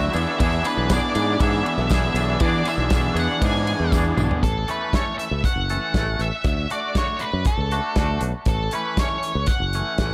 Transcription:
Already playing: overdriven electric guitar D3 D4, clean electric guitar F#3 A3 E4 F#4, lead electric guitar E5
0.13 fingered electric bass E2, clean electric guitar B3 D4 G#4, ride, tambourine
0.17 clean electric guitar E3
0.26 tambourine
0.39 fingered electric bass E2, clean electric guitar E3 B3 D4, lead electric guitar E5, kick, ride, tambourine
0.43 clean electric guitar G#4
0.52 tambourine
0.64 clean electric guitar D4 G#4, lead electric guitar B4, ride, tambourine
0.69 clean electric guitar B3
0.77 fingered electric bass B1
0.89 clean electric guitar E3 B3 D4 G#4, lead electric guitar D5, kick, snare, ride, tambourine
1.15 fingered electric bass G#2, clean electric guitar B3 D4 G#4, ride, tambourine
1.40 fingered electric bass G#2, clean electric guitar E3 B3 D4 G#4, lead electric guitar E5, kick, ride, tambourine
1.53 tambourine
1.66 ride
1.78 fingered electric bass B1, tambourine
1.89 clean electric guitar E3 B3 D4 G#4, lead electric guitar E5, kick, snare, ride, tambourine
2.02 tambourine
2.14 fingered electric bass B1, clean electric guitar D4 G#4, ride, tambourine
2.19 clean electric guitar B3
2.40 clean electric guitar E3 B3 D4 G#4, fingered electric bass E3, lead electric guitar D5, kick, ride, tambourine
2.54 tambourine
2.65 clean electric guitar B3 D4 G#4, lead electric guitar E5, ride, tambourine
2.78 fingered electric bass B1
2.90 clean electric guitar E3 B3 D4 G#4, kick, snare, ride, tambourine
3.15 fingered electric bass E2, clean electric guitar D4 G#4, ride, tambourine
3.19 clean electric guitar B3, lead electric guitar F#5
3.30 tambourine
3.41 fingered electric bass G#2, clean electric guitar E3 B3 D4 G#4, kick, ride, tambourine
3.46 lead electric guitar G#5
3.56 tambourine
3.67 ride, tambourine
3.80 fingered electric bass E2
3.91 clean electric guitar E3 B3 D4 G#4, kick, snare, tambourine
4.05 tambourine
4.16 fingered electric bass B1, clean electric guitar B3 D4 G#4, mid tom, tambourine
4.31 floor tom
4.43 fingered electric bass A1, lead electric guitar A4, kick, closed hi-hat
4.68 clean electric guitar E3 A3 C#4 A4, lead electric guitar B4, closed hi-hat
4.93 clean electric guitar E3 A3 C#4 A4, lead electric guitar C#5, kick, snare, closed hi-hat
5.18 lead electric guitar E5, closed hi-hat
5.31 fingered electric bass C#2
5.44 lead electric guitar F#5, kick, closed hi-hat
5.56 fingered electric bass F#1
5.69 clean electric guitar E3 A3 C#4 A4, closed hi-hat
5.94 fingered electric bass A1, clean electric guitar E3 A3 C#4 A4, kick, snare, closed hi-hat
6.19 fingered electric bass A1, lead electric guitar E5, closed hi-hat
6.44 fingered electric bass D2, lead electric guitar E5, kick, closed hi-hat
6.70 clean electric guitar A3 D4 F#4, lead electric guitar D5, closed hi-hat
6.95 clean electric guitar A3 D4 F#4, lead electric guitar C#5, kick, snare, closed hi-hat
7.19 lead electric guitar B4, closed hi-hat
7.33 fingered electric bass F#2
7.45 lead electric guitar A4, kick, closed hi-hat
7.58 fingered electric bass C#2
7.71 clean electric guitar A3 D4 F#4, closed hi-hat
7.96 fingered electric bass D2, clean electric guitar A3 D4 F#4, kick, snare, closed hi-hat
8.21 fingered electric bass B1, closed hi-hat
8.45 fingered electric bass A1, lead electric guitar A4, kick, closed hi-hat
8.71 clean electric guitar E3 A3 C#4, lead electric guitar B4, closed hi-hat
8.97 clean electric guitar E3 A3 C#4, lead electric guitar C#5, kick, snare, closed hi-hat
9.23 closed hi-hat
9.35 fingered electric bass C#2
9.46 lead electric guitar F#5, kick, closed hi-hat
9.60 fingered electric bass F#1
9.73 clean electric guitar E3 A3 C#4, closed hi-hat
9.98 fingered electric bass A1, clean electric guitar E3 A3, kick, snare, closed hi-hat
10.02 clean electric guitar C#4

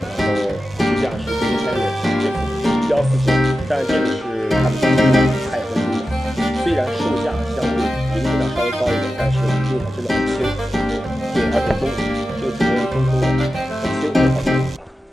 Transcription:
Already playing: upright bass G2
0.02 saxophone section C4
0.18 upright bass G2, nylon-string guitar C4 D#4 G4, cowbell, high conga, low conga, low timbale, short guiro
0.35 short guiro
0.49 upright bass G1, cowbell, long guiro
0.79 nylon-string guitar A#3 D4 G4, cowbell, high conga, short guiro
0.96 short guiro
1.11 upright bass D2, cowbell, high conga, low conga, long guiro
1.27 saxophone section A#4
1.41 upright bass D2, nylon-string guitar A#3 D4 G4, cowbell, high conga, short guiro
1.58 short guiro
1.73 upright bass G1, saxophone section G4, cowbell, high conga, low conga, long guiro
2.03 nylon-string guitar A#3 D4 G4, saxophone section F4, cowbell, high conga, short guiro
2.20 saxophone section G4, short guiro
2.35 upright bass D2, cowbell, high conga, low conga, long guiro
2.64 upright bass D2, nylon-string guitar A#3 D4 A#4, cowbell, high conga, low conga, low timbale, short guiro
2.82 short guiro
2.97 upright bass C2, cowbell, high conga, long guiro
3.27 nylon-string guitar C4 D#4 G4, cowbell, high conga, short guiro
3.44 short guiro
3.59 upright bass G2, cowbell, high conga, low conga, long guiro
3.75 saxophone section A#4
3.89 upright bass G2, nylon-string guitar C4 D#4 G4, cowbell, high conga, low timbale, short guiro
4.05 short guiro
4.21 saxophone section G4
4.51 upright bass C2, nylon-string guitar C4 D#4 G4, saxophone section F4, high conga, high timbale, long guiro
4.68 saxophone section D#4
4.82 upright bass C2, nylon-string guitar C4 D#4 G4, high conga, high timbale, long guiro
4.97 upright bass C2, nylon-string guitar C4 D#4 G4, high conga, high timbale, long guiro
5.13 upright bass C2, nylon-string guitar C4 D#4 G4, high conga, high timbale, long guiro
5.31 saxophone section G3, erhu A#4
5.45 upright bass G2, saxophone section D4, erhu G5, long guiro
5.62 saxophone section A#3, erhu D5
5.75 nylon-string guitar A#3 D4 G4, saxophone section C4, erhu G5, high conga, short guiro
5.92 saxophone section A#3, erhu D5, short guiro
6.07 upright bass D2, saxophone section C4, erhu G5, low conga, long guiro
6.22 saxophone section C4, erhu D#5, high conga
6.37 upright bass D2, nylon-string guitar A#3 D4 G4, saxophone section D4, erhu G5, high conga, short guiro
6.54 saxophone section C4, erhu G5, short guiro
6.70 upright bass G2, long guiro
6.86 saxophone section A#3, erhu D5
6.99 nylon-string guitar A#3 D4 A#4, high conga, short guiro
7.16 short guiro
7.31 upright bass D2, low conga, long guiro
7.47 high conga
7.62 upright bass D2, nylon-string guitar A#3 D4 G4, high conga, low conga, short guiro
7.78 saxophone section C4, erhu D#5, short guiro
7.93 upright bass C2, long guiro
8.10 saxophone section C4, erhu D#5
8.24 nylon-string guitar C4 D#4 G4, saxophone section D4, erhu G5, high conga, short guiro
8.40 saxophone section D#4, erhu G5, short guiro
8.55 upright bass G2, saxophone section F4, erhu C6, low conga, long guiro
8.72 saxophone section D#4, erhu G5
8.86 upright bass G2, nylon-string guitar C4 D#4 G4, saxophone section D4, erhu G5, high conga, short guiro
9.02 saxophone section C4, erhu D#5, short guiro
9.18 upright bass C2, saxophone section C4, erhu D#5, long guiro
9.35 saxophone section G3, erhu C5
9.48 nylon-string guitar C4 D#4 G4, high conga, short guiro
9.64 short guiro
9.80 upright bass G2, low conga, long guiro
9.96 high conga
10.09 upright bass A1, nylon-string guitar C4 D#4 G4, high conga, low conga, short guiro
10.26 saxophone section G3, erhu A#4, short guiro
10.41 upright bass G1, saxophone section D4, erhu G5, cowbell, long guiro
10.58 saxophone section A#3, erhu D5
10.73 nylon-string guitar A#3 D4 G4, saxophone section C4, erhu G5, high conga, short guiro
10.89 saxophone section A#3, erhu D5, short guiro
11.04 upright bass D2, saxophone section C4, erhu G5, cowbell, low conga, long guiro
11.20 saxophone section C4, erhu D#5
11.35 upright bass D2, nylon-string guitar A#3 D4 G4, saxophone section D4, erhu G5, high conga, low timbale, short guiro
11.51 saxophone section C4, erhu G5, short guiro
11.66 upright bass G1, cowbell, low conga, long guiro
11.81 saxophone section A#3, erhu D5
11.97 nylon-string guitar A#3 D4 G4, high conga, short guiro
12.14 short guiro
12.29 upright bass D2, cowbell, low conga, long guiro
12.45 high conga
12.60 upright bass D2, nylon-string guitar A#3 D4 G4, high conga, low timbale, short guiro
12.76 saxophone section G3, erhu C5, short guiro
12.91 upright bass C2, cowbell, long guiro
13.07 saxophone section D#4, erhu G5
13.22 nylon-string guitar C4 D#4 G4, saxophone section C4, erhu D#5, high conga, short guiro
13.38 saxophone section D4, erhu F5, short guiro
13.53 upright bass G2, saxophone section C4, erhu D#5, cowbell, low conga, long guiro
13.69 saxophone section A3, erhu C5
13.84 upright bass G2, nylon-string guitar C4 D#4 G4, high conga, short guiro
14.00 short guiro
14.15 upright bass C2, saxophone section G3, nylon-string guitar C4 D#4 G4, erhu C5, low conga, high timbale, long guiro
14.46 upright bass C2, nylon-string guitar C4 D#4 G4, low conga, high timbale, long guiro

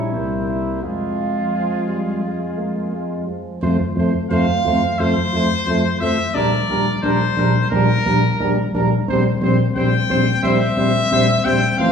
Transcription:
Already playing: tuba A#1, french horn C#4, trumpet E4 C#5
0.14 tuba C2, euphonium G3, french horn A#3, trumpet C5
0.47 trumpet E4
0.82 tuba F2, euphonium F3, french horn G#3, trumpet F4 G#4
1.54 euphonium F3
1.88 euphonium G3
2.23 euphonium G#3
2.58 euphonium A#3
2.93 euphonium G#3
3.28 euphonium F3
3.62 tuba F2, euphonium A3, french horn F4, trumpet C5
3.96 tuba F2, euphonium A3, french horn F4, trumpet C5
4.30 tuba F2, euphonium A3, french horn F4, trumpet C5 F5
4.64 tuba F2, euphonium A3, french horn F4, trumpet C5
4.99 tuba F2, euphonium A3, french horn F4, trumpet C5
5.32 tuba F2, euphonium A3, french horn F4, trumpet C5
5.66 tuba F2, euphonium A3, french horn F4, trumpet C5
6.00 tuba F2, euphonium A3, french horn F4, trumpet C5 E5
6.34 tuba A#1, euphonium G3, french horn D4, trumpet A#4 D5
6.68 tuba A#1, euphonium G3, french horn D4, trumpet A#4
7.02 tuba A#1, euphonium G3, french horn D4, trumpet A#4 C5
7.37 tuba A#1, euphonium G3, french horn D4, trumpet A#4
7.70 tuba A#1, euphonium G3, french horn D4, trumpet A#4
8.05 tuba A#1, euphonium G3, french horn D4, trumpet A#4
8.39 tuba A#1, euphonium G3, french horn D4, trumpet A#4
8.74 tuba A#1, euphonium G3, french horn D4, trumpet A#4
9.07 tuba A#1, euphonium G3, french horn C4, trumpet C5
9.41 tuba A#1, euphonium G3, french horn C4, trumpet C5
9.76 tuba A#1, euphonium G3, french horn C4, trumpet C5 G5
10.09 tuba A#1, euphonium G3, french horn C4, trumpet C5
10.43 tuba A#1, euphonium G3, french horn C4, trumpet C5 E5
10.76 tuba A#1, euphonium G3, french horn C4, trumpet C5
11.11 tuba A#1, euphonium G3, french horn C4, trumpet C5
11.44 tuba A#1, euphonium G3, french horn C4, trumpet C5 G5
11.78 tuba A1, euphonium F3, french horn C4, trumpet C5 F5

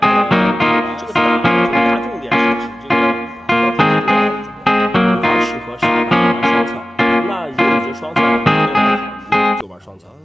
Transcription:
0.03 clean electric guitar G#3 C4 G#4
0.31 clean electric guitar F#3 A#3 D#4, muted clean electric guitar stroke
0.60 clean electric guitar A#3 D#4 F4
1.16 clean electric guitar A#3 D#4 F4
1.44 clean electric guitar F3 A#3 C#4 F4
1.73 clean electric guitar A#3 C#4 F4
2.32 clean electric guitar A#3 C#4 F4
2.90 clean electric guitar A#3 C#4 F4
3.49 clean electric guitar A#3 F4
3.79 clean electric guitar D#3 G#3 C4 G#4
4.08 clean electric guitar G#3 C4 G#4
4.67 clean electric guitar G#3 C4 G#4
4.94 clean electric guitar F#3 A#3, muted clean electric guitar stroke
5.23 clean electric guitar A#3 D#4 F4
5.83 clean electric guitar A#3 D#4 F4
6.11 clean electric guitar F3 A#3 C#4, muted clean electric guitar stroke
6.43 clean electric guitar A#3 C#4 F4
6.99 clean electric guitar A#3 C#4 F4
7.59 clean electric guitar A#3 C#4 F4
8.16 clean electric guitar A#3 C#4 F4
8.46 clean electric guitar D#3 G#3 C4 G#4
8.75 clean electric guitar G#3 C4 G#4
9.32 clean electric guitar G#3 C4 G#4

